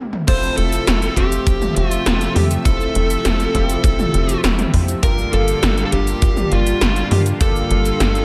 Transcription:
0.13 mid tom medium
0.28 0.50 F1 loud
0.28 4.99 C3 medium
0.28 4.99 F3 medium
0.28 1.13 F3 medium
0.28 4.99 A3 medium
0.28 1.13 C4 medium
0.28 1.13 E4 medium
0.28 1.13 F4 medium
0.28 1.13 A4 medium
0.28 0.55 C5 loud
0.28 4.99 E5 medium
0.28 kick loud
0.28 closed hi-hat medium
0.28 crash loud
0.28 cabasa medium
0.43 cabasa soft
0.57 0.79 F1 medium
0.57 1.16 A4 loud
0.57 1.19 A4 loud
0.57 closed hi-hat medium
0.72 closed hi-hat medium
0.72 cabasa medium
0.87 1.09 F1 medium
0.87 snare loud
0.87 closed hi-hat medium
0.87 cabasa soft
1.02 closed hi-hat soft
1.02 cabasa soft
1.16 1.39 F1 loud
1.16 2.62 F3 medium
1.16 2.62 C4 medium
1.16 2.62 F4 medium
1.16 1.75 G4 loud
1.16 1.76 G4 loud
1.16 2.62 G4 loud
1.16 2.62 E5 medium
1.16 kick medium
1.16 closed hi-hat medium
1.32 closed hi-hat medium
1.32 cabasa medium
1.47 1.69 F1 medium
1.47 kick loud
1.47 closed hi-hat medium
1.47 cabasa soft
1.62 mid tom medium
1.62 cabasa soft
1.76 1.98 F1 medium
1.76 2.31 F4 loud
1.76 2.32 F4 loud
1.76 closed hi-hat medium
1.91 closed hi-hat medium
1.91 cabasa medium
2.06 2.28 F1 medium
2.06 snare loud
2.06 closed hi-hat medium
2.06 cabasa soft
2.21 closed hi-hat soft
2.21 cabasa soft
2.35 2.58 F2 medium
2.35 2.43 G4 medium
2.35 2.49 G4 medium
2.35 open hi-hat medium
2.35 mid tom medium
2.51 closed hi-hat medium
2.51 cabasa medium
2.65 2.87 F1 loud
2.65 3.51 F3 medium
2.65 3.51 C4 medium
2.65 3.51 E4 medium
2.65 3.51 F4 medium
2.65 4.39 A4 loud
2.65 4.39 A4 medium
2.65 3.51 A4 medium
2.65 kick loud
2.65 closed hi-hat medium
2.65 cabasa soft
2.81 cabasa soft
2.95 3.17 F1 loud
2.95 closed hi-hat medium
3.10 closed hi-hat medium
3.10 cabasa medium
3.25 3.47 F1 medium
3.25 snare loud
3.25 closed hi-hat medium
3.25 cabasa soft
3.40 closed hi-hat soft
3.40 cabasa soft
3.55 3.76 F1 loud
3.55 4.99 F3 medium
3.55 5.00 C4 medium
3.55 5.00 E4 medium
3.55 4.99 F4 medium
3.55 5.00 G4 loud
3.55 kick medium
3.55 closed hi-hat medium
3.70 closed hi-hat medium
3.70 cabasa medium
3.84 4.06 F1 medium
3.84 kick loud
3.84 closed hi-hat medium
3.84 cabasa soft
3.99 mid tom medium
3.99 cabasa soft
4.14 4.36 F1 medium
4.14 closed hi-hat medium
4.29 closed hi-hat medium
4.29 cabasa medium
4.44 4.66 F1 medium
4.44 snare loud
4.44 closed hi-hat medium
4.44 cabasa soft
4.59 closed hi-hat soft
4.59 mid tom medium
4.59 cabasa soft
4.74 4.95 F2 medium
4.74 kick medium
4.74 open hi-hat medium
4.88 closed hi-hat medium
4.88 cabasa medium
5.03 5.25 G1 loud
5.03 5.89 G2 medium
5.03 8.24 D3 medium
5.03 8.24 G3 medium
5.03 5.89 A#3 medium
5.03 8.24 A#3 medium
5.03 5.89 D4 medium
5.03 5.89 F4 medium
5.03 8.24 F4 medium
5.03 5.89 G4 medium
5.03 5.31 A#4 loud
5.03 kick loud
5.03 closed hi-hat medium
5.03 cabasa soft
5.18 cabasa soft
5.33 5.55 G1 loud
5.33 5.82 A4 loud
5.33 closed hi-hat medium
5.48 closed hi-hat medium
5.48 cabasa medium
5.63 5.84 G1 medium
5.63 snare loud
5.63 closed hi-hat medium
5.63 cabasa soft
5.78 closed hi-hat soft
5.78 cabasa soft
5.85 5.92 A4 medium
5.92 6.14 G1 medium
5.92 7.37 G2 medium
5.92 7.37 A#3 medium
5.92 7.37 D4 medium
5.92 7.37 F4 medium
5.92 6.51 G4 loud
5.92 7.37 G4 loud
5.92 6.53 G4 loud
5.92 kick medium
5.92 closed hi-hat medium
6.07 closed hi-hat medium
6.07 cabasa medium
6.22 6.44 G1 medium
6.22 kick loud
6.22 closed hi-hat medium
6.22 cabasa soft
6.37 mid tom medium
6.37 cabasa soft
6.52 6.73 G1 medium
6.52 7.07 F4 loud
6.52 closed hi-hat medium
6.67 closed hi-hat medium
6.67 cabasa medium
6.81 7.03 G1 medium
6.81 snare loud
6.81 closed hi-hat medium
6.81 cabasa soft
6.96 closed hi-hat soft
6.96 cabasa soft
7.11 7.33 G2 medium
7.11 7.25 G4 medium
7.11 7.19 G4 medium
7.11 open hi-hat medium
7.11 mid tom loud
7.26 closed hi-hat medium
7.26 cabasa medium
7.41 7.63 G1 loud
7.41 8.24 G2 medium
7.41 8.24 A#3 medium
7.41 8.24 D4 medium
7.41 8.24 F4 medium
7.41 8.24 G4 medium
7.41 8.24 A4 loud
7.41 8.24 A4 medium
7.41 kick loud
7.41 closed hi-hat medium
7.41 cabasa soft
7.56 cabasa soft
7.70 7.92 G1 medium
7.70 closed hi-hat medium
7.85 closed hi-hat medium
7.85 cabasa medium
8.00 8.22 G1 loud
8.00 snare loud
8.00 closed hi-hat medium
8.00 cabasa soft
8.15 closed hi-hat soft
8.15 cabasa soft

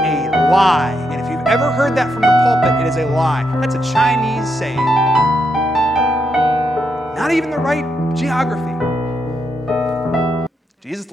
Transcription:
0.00 0.30 D#2 medium
0.00 0.37 D#3 soft
0.00 0.37 A3 medium
0.00 0.20 F#4 soft
0.00 0.37 B4 medium
0.00 0.34 G5 medium
0.33 2.60 E2 medium
0.33 1.48 F#5 medium
0.73 1.34 B2 soft
1.09 1.71 B3 medium
1.46 2.09 B2 medium
1.46 2.23 E5 medium
1.84 2.47 E4 soft
2.23 2.64 B2 medium
2.23 2.63 F#5 medium
2.62 5.10 C2 medium
2.62 3.95 E5 medium
3.08 3.79 C3 soft
3.53 4.21 C4 medium
3.95 4.60 C3 medium
3.95 4.79 A5 medium
4.36 4.99 E4 soft
4.76 5.15 C3 soft
4.76 4.87 B5 medium
4.87 4.96 A5 medium
4.96 5.06 G5 medium
5.06 5.15 A5 medium
5.15 7.54 D#2 medium
5.15 5.55 B5 medium
5.54 6.19 D#3 soft
5.54 5.75 G5 medium
5.75 5.95 A5 medium
5.96 6.60 B3 soft
5.96 6.35 G5 medium
6.34 7.00 D#3 soft
6.34 7.16 F#5 medium
6.77 7.41 A4 soft
7.17 7.57 D#3 soft
7.57 8.79 E2 medium
7.98 8.66 E3 soft
8.42 8.80 B3 soft
8.42 8.80 G4 soft
8.80 10.11 B1 medium
8.80 9.69 B4 medium
9.26 9.97 D#3 soft
9.68 10.11 B3 soft
9.68 10.11 A4 soft
9.68 10.14 D#5 medium
10.05 10.47 E2 soft
10.12 10.47 E3 soft
10.12 10.47 B3 soft
10.12 10.47 G4 soft
10.12 10.47 E5 medium

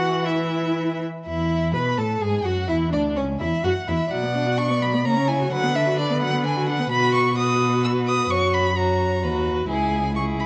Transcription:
0.00 1.03 E3 medium
0.00 0.27 F#4 medium
0.00 0.24 F#5 medium
0.00 0.27 F#5 medium
0.25 1.02 E4 medium
0.25 1.00 E5 medium
0.25 1.02 E5 medium
1.26 1.75 E2 soft
1.26 1.75 E4 soft
1.26 1.71 E4 medium
1.26 1.71 E5 medium
1.74 1.99 B2 medium
1.74 1.99 B4 medium
1.74 2.00 B4 medium
1.74 1.99 B5 medium
1.98 2.21 A2 soft
1.98 2.23 A4 soft
1.98 2.23 A5 soft
2.21 2.44 G#2 medium
2.21 2.44 G#4 medium
2.21 2.46 G#4 soft
2.21 2.46 G#5 medium
2.45 2.70 F#2 soft
2.45 2.53 F#4 soft
2.45 2.70 F#4 medium
2.45 2.68 F#5 medium
2.68 2.94 E2 medium
2.68 2.91 E4 medium
2.68 2.93 E4 medium
2.68 2.76 E5 medium
2.92 3.18 D2 soft
2.92 3.15 D4 medium
2.92 3.18 D4 medium
2.92 3.01 D5 medium
3.16 3.40 C#2 medium
3.16 3.24 C#4 medium
3.16 3.40 C#4 soft
3.16 3.25 C#5 soft
3.40 3.49 E2 soft
3.40 3.48 E4 medium
3.40 3.63 E4 medium
3.40 3.66 E5 medium
3.64 3.72 F#2 medium
3.64 3.72 F#4 medium
3.64 3.89 F#5 medium
3.87 3.96 E2 medium
3.87 4.10 E4 soft
3.87 3.96 E4 soft
3.87 4.13 E5 medium
4.11 5.07 B2 soft
4.11 4.24 F#3 soft
4.11 5.07 D5 soft
4.11 4.60 F#5 medium
4.23 4.36 B3 soft
4.35 4.48 D4 soft
4.46 4.59 F#4 soft
4.58 4.71 D4 soft
4.58 4.84 C#6 medium
4.69 4.83 B3 soft
4.81 4.95 F#3 medium
4.81 5.07 B5 medium
4.93 5.04 B3 soft
5.05 5.51 C#3 medium
5.05 5.18 A#3 medium
5.05 5.53 C#5 medium
5.05 5.30 A#5 medium
5.16 5.29 C#4 soft
5.28 5.41 E4 soft
5.28 5.52 G#5 medium
5.39 5.51 F#4 soft
5.51 6.89 D3 medium
5.51 5.65 F#3 medium
5.51 6.91 B4 medium
5.51 5.77 F#5 medium
5.63 5.76 B3 soft
5.75 5.88 D4 medium
5.75 5.98 E5 medium
5.86 5.99 F#4 soft
5.98 6.12 D4 soft
5.98 6.21 D5 medium
6.10 6.23 B3 soft
6.21 6.34 F#3 soft
6.21 6.45 F#5 medium
6.33 6.46 B3 medium
6.44 6.58 D4 medium
6.44 6.68 G#5 medium
6.56 6.69 F#4 soft
6.67 6.80 D4 soft
6.67 6.91 F#5 medium
6.79 6.90 B3 soft
6.90 8.26 B2 medium
6.90 7.34 F#4 medium
6.90 7.35 B4 medium
6.90 7.14 B5 loud
7.14 7.37 C#6 medium
7.37 8.28 F#4 medium
7.37 8.32 B4 medium
7.37 7.83 D#6 medium
7.84 7.92 E6 medium
8.08 8.32 D#6 medium
8.29 9.24 F#2 medium
8.29 8.75 F#4 medium
8.29 8.76 C#5 medium
8.29 8.55 C#6 medium
8.54 8.78 B5 medium
8.76 9.21 F#4 soft
8.76 9.24 C#5 soft
8.76 9.46 A#5 medium
9.22 9.68 D#2 medium
9.22 9.67 F#4 medium
9.22 9.69 B4 medium
9.68 10.45 C#2 medium
9.68 10.12 E4 medium
9.68 10.13 G#4 soft
9.68 10.12 G#5 medium
10.15 10.45 E4 soft
10.15 10.45 G#4 soft
10.15 10.24 C#6 medium
10.40 10.45 B5 medium

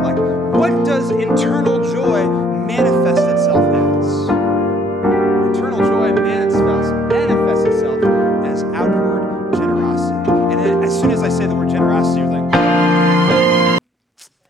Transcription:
0.00 0.49 F2 medium
0.00 0.49 C3 medium
0.00 0.53 F3 medium
0.00 0.55 A3 medium
0.00 0.54 C4 medium
0.00 0.50 D#4 medium
0.00 0.54 F4 medium
0.17 0.55 A4 medium
0.53 3.49 A#2 soft
0.53 1.24 F3 medium
0.53 1.24 A#3 soft
0.53 1.25 C4 soft
0.53 1.25 F4 medium
0.53 1.06 A#4 medium
1.10 1.62 A4 medium
1.28 1.99 F3 medium
1.28 2.00 A#3 soft
1.28 2.00 C4 soft
1.28 2.00 D4 medium
1.66 2.82 A#4 medium
2.03 2.74 F3 medium
2.03 2.75 A#3 soft
2.03 2.75 C4 soft
2.03 2.75 F4 medium
2.78 3.49 F3 medium
2.78 3.50 A#3 soft
2.78 3.50 C4 soft
2.78 3.50 G4 medium
2.78 3.17 C5 medium
3.17 3.87 D5 medium
3.54 6.50 G2 soft
3.54 6.50 D3 soft
3.54 4.25 G3 medium
3.54 4.25 A#3 soft
3.54 4.25 D4 medium
3.54 4.25 F4 medium
4.27 4.99 G3 medium
4.27 5.00 A#3 medium
4.27 5.00 D4 medium
4.27 5.00 F4 medium
5.03 5.74 G3 medium
5.03 5.75 A#3 medium
5.03 5.75 D4 medium
5.03 5.10 F#4 medium
5.11 5.78 G4 medium
5.78 6.49 G3 medium
5.78 6.50 A#3 medium
5.78 6.50 D4 medium
5.78 6.50 G4 medium
6.17 7.13 G4 medium
6.53 9.49 D#2 soft
6.53 9.49 A#2 soft
6.53 7.24 G3 medium
6.53 7.25 A#3 soft
6.53 7.25 D#4 medium
6.53 7.25 G4 medium
7.10 7.68 A#4 medium
7.27 7.99 G3 soft
7.27 7.99 A#3 soft
7.27 8.00 D#4 soft
7.27 8.00 G4 medium
7.65 8.00 A4 medium
8.02 8.74 G3 medium
8.02 8.75 A#3 soft
8.02 8.75 D#4 medium
8.02 8.75 F4 medium
8.02 9.49 G4 medium
8.78 8.85 F#3 soft
8.78 9.50 A#3 soft
8.78 9.50 D#4 soft
8.78 9.50 A#4 medium
8.84 9.53 G3 medium
9.53 11.00 F2 soft
9.53 10.24 F3 medium
9.53 10.25 A#3 soft
9.53 10.25 D4 soft
9.53 10.24 F4 medium
9.53 10.25 F4 medium
10.27 10.99 F3 medium
10.27 10.99 A#3 soft
10.27 11.00 D4 soft
10.27 10.67 F4 medium
10.27 11.00 F4 medium
10.65 11.00 G4 medium
11.02 12.49 F2 soft
11.02 12.49 C3 soft
11.02 11.74 F3 medium
11.02 11.75 A3 soft
11.02 11.75 C4 soft
11.02 11.75 F4 medium
11.02 12.12 A4 medium
11.78 12.49 F3 soft
11.78 12.50 A3 soft
11.78 12.50 C4 soft
11.78 12.50 F4 medium
12.53 13.28 A#2 medium
12.53 13.78 A#2 medium
12.53 13.33 D3 medium
12.53 13.24 F3 loud
12.53 13.28 F3 loud
12.53 13.25 A#3 loud
12.53 13.28 A#3 medium
12.53 13.25 C4 loud
12.53 13.30 C4 medium
12.53 13.25 D4 medium
12.53 13.25 F4 loud
12.53 13.31 F4 medium
12.53 13.78 C6 loud
13.28 13.78 F3 medium
13.28 13.66 F3 medium
13.28 13.78 A#3 medium
13.28 13.66 A#3 medium
13.28 13.78 C4 medium
13.28 13.65 C4 medium
13.28 13.78 D4 medium
13.28 13.78 F4 medium
13.28 13.64 F4 medium
13.28 13.78 C5 medium
13.66 13.78 F3 soft
13.66 13.78 A#3 soft
13.66 13.78 C4 soft
13.66 13.78 F4 soft

